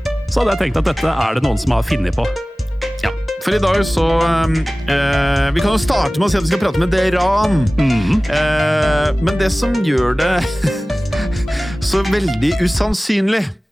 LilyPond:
<<
  \new Staff \with { instrumentName = "Synth pluck" } { \time 4/4 \key bes \lydian \tempo 4 = 130 d''8. e''16 f''4 g''8 f''8 e''8 r8 | d''8. c''16 bes'4 c''8 bes'8 c''8 d''8 | d''8. e''16 f''4 g''8 f''8 e''8 r8 | d''8. c''16 bes'4 c''8 bes'8 c''8 r8 |
d''8. e''16 f''4 g''8 f''8 e''8 r8 | d''8. c''16 bes'4 c''8 bes'8 c''8 d''8 | d''8. e''16 f''4 g''8 f''8 e''8 r8 | }
  \new Staff \with { instrumentName = "Synth keys" } { \time 4/4 \key bes \lydian r1 | r1 | <d f bes d' f'>1 | <d f bes d' f'>1 |
<c e a c'>2. <c e a c' g'>4 | <d g d' g'>2. <d g a d' g'>4 | <d f bes d' f'>1 | }
  \new Staff \with { instrumentName = "808-style bass" } { \clef bass \time 4/4 \key bes \lydian a,,8 a,,4 a,,4 a,8 a,,8 a,,8 | g,,8 g,,8 r8 g,,4 g,,8 r8 g,8 | bes,,8 bes,,4 bes,,4. bes,,8 bes,,8 | bes,,8 bes,,8 r8 bes,,8 r8 bes,,4. |
a,,8 a,,4 a,,4 a,8 a,,8 a,,8 | g,,8 g,,8 r8 g,,4 g,,8 r8 g,8 | bes,,8 bes,,4 bes,,4. bes,,8 bes,,8 | }
  \new DrumStaff \with { instrumentName = "Drums" } \drummode { \time 4/4 <hh bd>8 <hh bd>8 hh8 <hh bd>16 <hc hh>16 <hc hh>4 <hh bd>8 <hh bd>8 | <hh bd>8 <hh bd>8 hh8 <hh bd>8 <hc hh>8 bd8 \tuplet 3/2 { hh16 r16 r16 <hh hho bd>16 hh16 hh16 } | <hh bd>8 <hh bd>8 hh8 <hh bd>16 <hc hh>16 <hc hh>4 <hh bd>8 <hh bd>8 | <hh bd>8 <hh bd>8 hh8 <hh bd>16 hh16 <hc hh>8 bd8 hh8 <hc hh>8 |
<hh bd>8 <hh bd>8 hh8 <hh bd>16 <hc hh>16 <hc hh>4 <hh bd>8 <hh bd>8 | <hh bd>8 <hh bd>8 hh8 <hh bd>8 <hc hh>8 bd8 \tuplet 3/2 { hh16 r16 r16 <hh hho bd>16 hh16 hh16 } | <hh bd>8 <hh bd>8 hh8 <hh bd>16 <hc hh>16 <hc hh>4 <hh bd>8 <hh bd>8 | }
>>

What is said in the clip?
så hadde jeg tenkt at dette er det noen som har funnet på. Ja, for i dag så eh, Vi kan jo starte med å si at vi skal prate med det ran. Eh, men det som gjør det så veldig usannsynlig